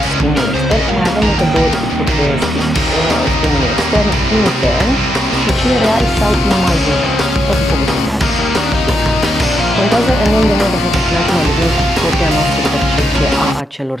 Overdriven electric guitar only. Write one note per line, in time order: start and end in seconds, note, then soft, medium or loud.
0.36 0.53 A#4 medium
0.54 0.71 C5 medium
0.70 0.88 D#5 loud
0.88 1.22 F5 medium
1.23 1.39 A#5 medium
1.39 2.39 G5 loud
5.49 5.81 C4 medium
5.49 5.84 C5 medium
5.84 6.00 E4 medium
5.84 6.01 E5 medium
6.01 6.48 F4 medium
6.01 6.51 F5 medium
6.51 6.67 F4 medium
6.51 6.69 F5 loud
6.68 6.84 C#4 medium
6.68 6.85 C#5 medium
6.85 7.01 C#4 medium
6.85 7.03 C#5 loud
7.04 7.19 C4 medium
7.04 7.20 C5 medium
7.20 7.84 C#4 medium
7.20 7.84 C#5 medium
8.21 8.53 A#3 medium
8.21 8.56 A#4 medium
8.56 8.72 D4 medium
8.56 8.74 D5 medium
8.74 9.21 D#4 medium
8.74 9.21 D#5 loud
9.24 9.39 D#4 medium
9.24 9.41 D#5 loud
9.42 9.57 D4 medium
9.42 9.58 D5 loud
9.58 9.73 F4 medium
9.58 9.74 F5 loud
9.73 9.90 E4 medium
9.73 9.94 E5 loud
9.92 10.56 D4 medium
9.92 10.61 D5 medium
10.95 11.26 F4 medium
10.95 11.26 F5 medium
11.28 11.45 G4 medium
11.28 11.46 G5 loud
11.46 11.62 A4 medium
11.46 11.63 A5 loud
11.62 11.78 F4 medium
11.62 11.77 F5 loud
11.78 11.95 F4 medium
11.78 11.96 F5 loud
11.96 12.13 G#4 medium
11.96 12.12 G#5 loud
12.12 12.29 G4 medium
12.12 12.30 G5 loud
12.31 12.63 F4 medium
12.31 12.63 F5 loud
12.64 12.71 F4 medium
12.64 12.70 F5 loud
12.72 12.96 F4 medium
12.72 12.96 F5 loud
12.97 13.14 D#4 medium
12.97 13.14 D#5 loud
13.14 13.48 C#4 medium
13.14 13.46 C#5 loud